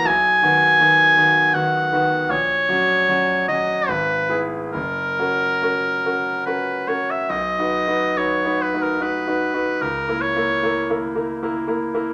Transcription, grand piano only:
\new Staff \with { instrumentName = "Grand piano" } { \time 3/4 \key b \major \tempo 4 = 75 b,,8 <dis b fis'>8 <dis b fis'>8 <dis b fis'>8 <dis b fis'>8 <dis b fis'>8 | ais,,8 <fis cis' fis'>8 <fis cis' fis'>8 <fis cis' fis'>8 gis,,8 <b e' gis'>8 | fis,,8 <cis' fis' ais'>8 <cis' fis' ais'>8 <cis' fis' ais'>8 <cis' fis' ais'>8 <cis' fis' ais'>8 | \tuplet 3/2 { b,,8 <dis' fis' b'>8 <dis' fis' b'>8 <dis' fis' b'>8 <dis' fis' b'>8 <dis' fis' b'>8 <dis' fis' b'>8 <dis' fis' b'>8 <dis' fis' b'>8 } |
\tuplet 3/2 { cis,8 <ais e' ais'>8 <ais e' ais'>8 <ais e' ais'>8 <ais e' ais'>8 <ais e' ais'>8 <ais e' ais'>8 <ais e' ais'>8 <ais e' ais'>8 } | }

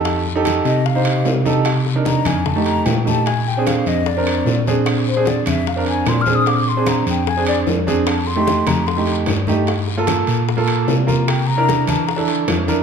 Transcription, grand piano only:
\new Staff \with { instrumentName = "Grand piano" } { \time 4/4 \key f \mixolydian \tempo 4 = 150 <ees' g' a'>8 r16 <ees' g' a'>4 r8 <ees' g' c''>8. r8 <ees' g' a'>8 | r8. <d' ees' bes'>4 r8 <a ees' g'>8. r8 <a ees' g'>8 | r8. <c' d' aes'>4 r8 <c' d' bes'>8. r8 <c' d' aes'>8~ | <c' d' aes'>8 r16 <c' d' aes'>4 r8 <c' d' bes'>8. r8 <c' d' aes'>8~ |
<c' d' aes'>8 r16 <c' d' aes'>4 r8 <c' d' aes'>8. r8 <c' d' aes'>8 | r8. <a ees' g'>4 r8 <a ees' g'>8. r8 <a ees' g'>8 | r8. <bes f' a'>4 r8 <bes f' a'>8. r8 <bes f' bes'>8 | r8. <d' e' bes'>4 r8 <d' e' a'>8. r8 <d' e' bes'>8 | }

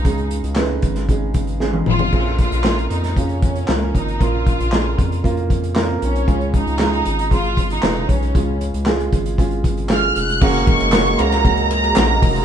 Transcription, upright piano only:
<<
  \new Staff \with { instrumentName = "Upright piano" } { \time 4/4 \key fis \major \tempo 4 = 116 <gis cis' dis' gis'>8. r16 <gis cis' dis' b'>8. r16 <gis cis' dis' gis'>8. r16 <gis cis' dis' gis'>8. r16 | <ais bis cis' eis' gis'>8. r16 <ais cis' eis' ais'>8. r16 <ais cis' eis' gis'>8. r16 <ais cis' eis' ais'>8. r16 | <ais cis' eis' ais'>8. r16 <ais cis' eis' gis'>8. r16 <ais cis' eis' ais'>8. r16 <ais bis cis' eis' ais'>8. r16 | <gis cis' eis' gis'>8. r16 <gis cis' eis' gis'>8. r16 <gis cis' eis' gis'>8. r16 <gis cis' eis' b'>8. r16 |
<gis cis' eis' gis'>8. r16 <gis cis' eis' gis'>8. r16 <gis cis' eis' gis'>8. r16 <gis cis' eis' gis'>8. r16 | <ais cis' fis' gis' ais'>8. r16 <ais cis' fis' gis' cis''>8 <ais cis' fis' gis' ais'>8 <ais cis' fis' gis' cis''>8. r16 <ais cis' fis' gis' ais'>8. r16 | }
  \new Staff \with { instrumentName = "Upright piano" } { \clef bass \time 4/4 \key fis \major cis4. r2 r8 | ais,4. r2 r8 | ais,4. r2 r8 | cis4. r2 r8 |
cis4. r2 r8 | r1 | }
>>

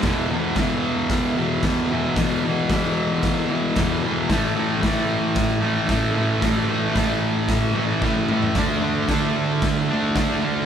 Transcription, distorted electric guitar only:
\new Staff \with { instrumentName = "Distorted electric guitar" } { \clef bass \time 4/4 \key a \major \tempo 4 = 113 <e, b, e>8 <b, e>8 <e, b, e>4. <b, e>8 <e, b, e>8 <b, e>8 | <e, b, e>8 <b, e>8 <e, b, e>4. <b, e>8 <e, b, e>8 <b, e>8 | <a, e a>8 <e a>8 <a, e a>4. <e a>8 <a, e a>8 <e a>8 | <a, e a>8 <e a>8 <a, e a>4. <e a>8 <a, e a>8 <e a>8 |
<d a d'>8 <a d'>8 <d a d'>4. <a d'>8 <d a d'>8 <a d'>8 | }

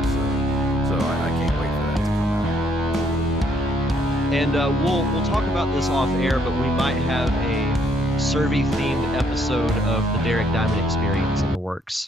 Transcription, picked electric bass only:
\new Staff \with { instrumentName = "Picked electric bass" } { \clef bass \time 4/4 \key cis \minor \tempo 4 = 62 cis,,4 e,,8 d,,8 gis,,8 e,,4 cis,,8 | cis,,4. fis,,4 e,,4 cis,,8~ | cis,,4 e,,8 d,,8 gis,,8 e,,4 cis,,8 | }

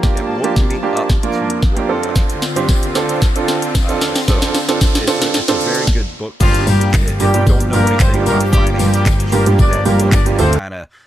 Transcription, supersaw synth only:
\new Staff \with { instrumentName = "Supersaw synth" } { \time 4/4 \key g \minor \tempo 4 = 113 <f bes a''>2.~ <f bes a''>8 <d c' f'>8~ | <d c' f'>1~ | <d c' f'>2. r4 | <f bes g'>1~ |
<f bes g'>2.~ <f bes g'>8 <d c' f'>8 | }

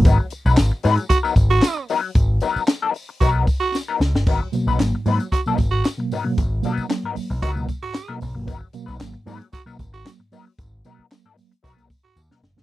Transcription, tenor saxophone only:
\new Staff \with { instrumentName = "Tenor saxophone" } { \time 4/4 \key gis \minor \tempo 4 = 114 r2 fis'16 r8 fis'8. r8 | r2 fis'16 r8 fis'8 r8. | r2 fis'16 r8 fis'8 r8. | r2 fis'16 r8 fis'8. r8 |
r2 fis'16 r8 fis'8 r8. | r2 fis'16 r8 fis'8 r8. | }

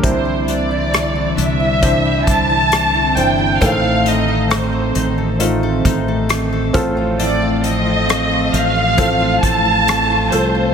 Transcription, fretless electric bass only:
\new Staff \with { instrumentName = "Fretless electric bass" } { \clef bass \time 4/4 \key f \mixolydian \tempo 4 = 67 c,4. c,4 c,4 g,,8 | a,,4. a,,4 a,,4 a,,8~ | a,,4. a,,4 a,,4 c,8 | }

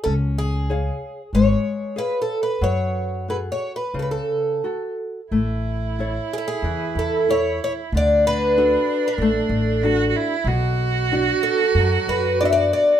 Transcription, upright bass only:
\new Staff \with { instrumentName = "Upright bass" } { \clef bass \time 4/4 \key fis \minor \tempo 4 = 93 cis,2 gis,,8 r4. | fis,2 cis,8 r4. | \key a \major a,,2 e,8 e,4. | d,2 a,,8 a,,4. |
b,,2 fis,8 fis,4. | }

